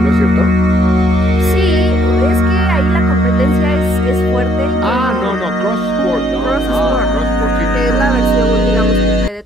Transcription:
Already playing: D#2 F#3 A#3 D#4 F#4 G#4 C#5 D#5 F#5
5.43 G#1 F#3
5.88 B3
5.99 C#4 G#4
6.70 B3

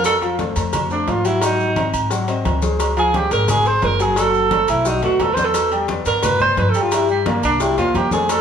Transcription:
Already playing: F2
0.04 A4, cowbell, high conga, low agogo, maracas
0.22 F3 F4 F5, high conga, low agogo, maracas
0.39 A3 A4 C5, cowbell, high conga, low timbale, maracas
0.56 F2 A3 A4 C5, cowbell, high conga, low agogo, maracas
0.73 cowbell, high conga, low conga, low agogo, maracas
0.90 A3 D4 A4 C5, high conga, maracas
1.08 G#2 F4, cowbell, high conga, low timbale, low agogo, maracas
1.25 F#3 E4 F#4 F#5, high conga, low agogo, maracas
1.41 F#3 D#4 F#4 F#5, cowbell, high conga, low agogo, maracas
1.59 high conga, maracas
1.76 C4 C5 D#5, cowbell, high conga, low timbale, low agogo, maracas
1.94 G#2, high conga, low agogo, maracas
2.11 F#3 F#4 F#5, cowbell, high conga, maracas
2.28 C4 C5 D#5, cowbell, high conga, low agogo, maracas
2.45 C#2, cowbell, high conga, low timbale, low agogo, maracas
2.62 G#3 G#4 C5, cowbell, high conga, maracas
2.80 cowbell, high conga, low agogo, maracas
2.97 F3 F4 G#4 F5, high conga, low agogo, maracas
3.13 G#3 G4 G#4 C5, cowbell, high conga, low timbale, maracas
3.30 G#1 G#3 G#4 A#4 C5, cowbell, high conga, low agogo, maracas
3.48 G#4, cowbell, high conga, low conga, low agogo, maracas
3.64 G#3 G#4 C5, high conga, maracas
3.82 F#1 A#4, cowbell, high conga, low timbale, low agogo, maracas
3.99 F#3 F#4 G#4 F#5, high conga, low agogo, maracas
4.16 F#3 F#4 A4 F#5, cowbell, high conga, low agogo, maracas
4.34 high conga, maracas
4.51 A3 A4 C5, cowbell, high conga, low timbale, low agogo, maracas
4.68 B1 E4, high conga, low agogo, maracas
4.85 F#3 D#4 F#4 F#5, cowbell, high conga, maracas
5.02 D#2 A3 F#4 A4 B4, cowbell, high conga, low agogo, maracas
5.20 E2 A4, cowbell, high conga, low timbale, low agogo, maracas
5.34 B3 B4 C5, cowbell, high conga, maracas
5.38 D5
5.45 A4
5.54 cowbell, high conga, low agogo, maracas
5.72 G3 G4 G5, high conga, low agogo, maracas
5.88 B3 B4 D5, cowbell, high conga, low timbale, maracas
6.05 G2 B3 A#4 B4 D5, cowbell, high conga, low agogo, maracas
6.23 B4, cowbell, high conga, low conga, low agogo, maracas
6.40 B3 B4 C5 D5, high conga, low conga, maracas
6.57 G2 B4, cowbell, high conga, low timbale, low agogo, maracas
6.70 A4
6.74 G3 G4 G5, high conga, low agogo, maracas
6.81 F4
6.92 G3 E4 G4 G5, cowbell, high conga, low agogo, maracas
7.09 G3, high conga, maracas
7.26 A#3 A#4 D5, cowbell, high conga, low timbale, low agogo, maracas
7.43 C2 D4, high conga, low agogo, maracas
7.60 G3 E4 G4 G5, cowbell, high conga, maracas
7.77 E2 A#3 F4 A#4 C5, cowbell, high conga, low agogo, maracas
7.94 F2 G4, cowbell, high conga, low timbale, low agogo, maracas
8.11 A3 G#4 A4 C5, cowbell, high conga, maracas
8.29 A4, cowbell, high conga, low agogo, maracas

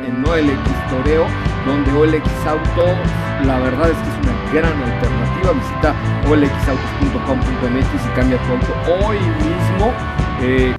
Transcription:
Already playing: C3 C4
0.08 A4 D5 F#5
0.26 D1 D2 A2 D3 A3 A4, kick, crash, shaker
0.30 F#4 D5 F#5
0.45 D1 A3 F#4 A4 D5, shaker
0.50 D3 F#5
0.65 D1 A2 D3 A4 D5 A5, kick, snare, crash, shaker
0.70 A3 F#4
0.86 F#1 A4 D5 F#5, shaker
1.05 G1 G2 D3 G3 B4 D5 G5, kick, crash, shaker
1.09 B3 D4 G4
1.25 G1 D4 G4 B4 D5 G5, shaker
1.30 G3 B3
1.43 G1 G3 B4 D5 G5, kick, snare, crash
1.48 B3 D4 G4, shaker
1.64 B1 D4 G4 B4 D5 G5
1.68 G3 B3, shaker
1.84 C2 C3 G3 C4 E4 G4 C5 E5, kick, crash, shaker
1.89 C5
2.04 E4 G4 C5 E5, shaker
2.10 C4
2.24 G#1 C4 E4 G4 C5 E5, kick, snare, crash
2.28 C5, shaker
2.44 G4 C5 G5, shaker
2.64 A1 A2 E3 A3 C#4 E4 A4 C#5 E5, kick, crash, shaker
2.68 A4
2.83 A1 C#4 E4 A4 C#5, shaker
2.87 A3 E5 A5
3.03 A1 A3 C#4 E4 A4 C#5 E5 F#5, kick, snare, crash, shaker
3.08 A4
3.22 A1 E4 A4 C#5 E5 G5, shaker
3.27 A3 C#4
3.43 D1 D2 A2 D3 A3 F#4 A4 D5, kick, crash, shaker
3.48 F#4
3.63 D1 A3 F#4 A4 D5, shaker
3.68 D3
3.83 D1 A2 D3 A3 F#4 A4 D5, kick, snare, crash, shaker
3.88 F#4
4.02 D1 F#4 A4 D5, shaker
4.23 G1 G2 D3 G3 B3 G4 B4 D5, kick, crash, shaker
4.27 D4 G4
4.42 G1 D4 G4 B4 D5, shaker
4.47 G3 B3
4.63 G1 G3 B3 D4 G4 B4 D5, kick, snare, crash, shaker
4.67 G4
4.83 B1 B3 D4 G4 B4 D5, shaker
4.89 G3
5.02 C2 C3 G3 C4 E4 G4 C5, kick, crash, shaker
5.07 C5 E5
5.21 G4 C5 E5
5.25 C4 E4, shaker
5.42 G1 C4 E4 G4 C5 E5, kick, snare, crash, shaker
5.47 C5
5.65 G4 C5, shaker
5.69 E5
5.82 A1 A2 E3 A3 C#4 A4 C#5 E5, kick, crash, shaker
5.86 E4 A4
6.02 A1 E4 A4 C#5 E5, shaker
6.06 A3 C#4
6.22 A1 A3 C#4 E4 A4 C#5 E5, kick, snare
6.26 A4, shaker
6.43 E1 C#4 E4 A4 C#5 E5, snare, shaker
6.47 A3
6.61 D1 D2 A2 D3 A3 F#4 A4 D5, kick, crash, shaker
6.66 F#4
6.81 D1 A3 F#4 A4 D5
6.86 D3, shaker
7.01 D1 A2 D3 A3 F#4 A4 D5, kick, snare, crash
7.05 F#4, shaker
7.23 D1 F#4 A4 D5, shaker
7.42 G1 G2 D3 G3 B3 D4 G4 B4, kick, crash, shaker
7.46 D5
7.61 G1 B3 D4 G4, shaker
7.65 G3 B4 D5
7.81 G1 G3 B3 D4, kick, snare, crash, shaker
7.85 G4 B4 E5
8.00 B1 B3 D4 G4, shaker
8.04 G3 G4 B4 D5
8.20 C2 C3 G3 C4 E4 G4 C5 E5, kick, crash, shaker
8.25 C5
8.40 E4 G4 C5, shaker
8.44 C4 C5 E5
8.59 G#1 C4 E4 G4 C5, kick, snare, crash, shaker
8.64 C5 G5
8.80 G4 C5 F#5, shaker
9.00 A1 A2 E3 A3 C#4 E4 A4 C#5 E5, kick, crash, shaker
9.04 A4
9.18 A1 E4 A4 C#5 E5, shaker
9.22 A3 C#4
9.37 A1 A3 C#4 E4 A4 C#5 E5, kick, crash, shaker
9.41 A4, snare
9.58 A1 C#4 E4 A4 C#5 E5, shaker
9.62 A3
9.77 D1 D2 A2 D3 A3 A4 D5 F#5, kick, crash, shaker
9.81 F#4
9.95 A3 F#4 A4, shaker
10.00 D1 D3 D5 F#5
10.17 D1 A2 D3 A3 A4 D5, kick, snare, crash, shaker
10.22 F#4 F#5
10.39 D1 A4, shaker
10.43 D5 F#5
10.58 G1 G2 D3 G3 B3, kick, crash, shaker
10.62 D4 G4 B4 D5 G5

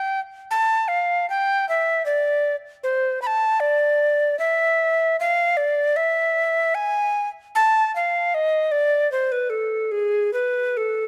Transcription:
Already playing: G5
0.51 A5
0.88 F5
1.30 G5
1.69 E5
2.06 D5
2.84 C5
3.22 B5
3.27 A5
3.60 D5
4.39 E5
5.20 F5
5.57 D5
5.96 E5
6.75 G#5
7.55 A5
7.96 F5
8.34 D#5
8.72 D5
9.12 C5
9.32 B4
9.50 A4
9.91 G#4
10.33 B4
10.77 A4

